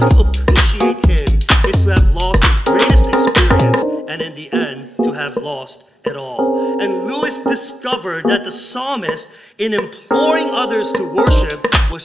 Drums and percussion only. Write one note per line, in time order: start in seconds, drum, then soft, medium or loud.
0.11 kick loud
0.11 closed hi-hat medium
0.34 open hi-hat loud
0.48 cross-stick medium
0.57 kick loud
0.57 clap loud
0.57 closed hi-hat medium
0.71 closed hi-hat soft
0.80 open hi-hat loud
1.04 kick loud
1.04 closed hi-hat medium
1.18 closed hi-hat soft
1.27 open hi-hat loud
1.41 closed hi-hat medium
1.50 kick loud
1.50 clap loud
1.50 closed hi-hat medium
1.64 cross-stick medium
1.73 open hi-hat loud
1.97 kick loud
1.97 closed hi-hat medium
2.20 open hi-hat loud
2.34 cross-stick medium
2.43 kick loud
2.43 clap loud
2.43 closed hi-hat medium
2.57 closed hi-hat soft
2.66 open hi-hat loud
2.81 clap medium
2.90 kick loud
2.90 closed hi-hat medium
3.04 closed hi-hat soft
3.13 cross-stick medium
3.13 open hi-hat loud
3.27 cross-stick medium
3.27 closed hi-hat medium
3.36 kick loud
3.36 cross-stick medium
3.36 clap loud
3.36 closed hi-hat medium
3.51 cross-stick medium
3.59 open hi-hat loud
3.74 cross-stick medium
4.20 cross-stick medium
5.37 cross-stick medium
6.06 cross-stick medium
7.23 cross-stick medium
7.93 cross-stick medium
9.09 cross-stick medium
9.78 cross-stick medium
10.95 cross-stick medium
11.27 kick loud
11.27 closed hi-hat medium
11.50 open hi-hat loud
11.64 cross-stick medium
11.73 kick loud
11.73 clap loud
11.73 closed hi-hat medium
11.88 closed hi-hat soft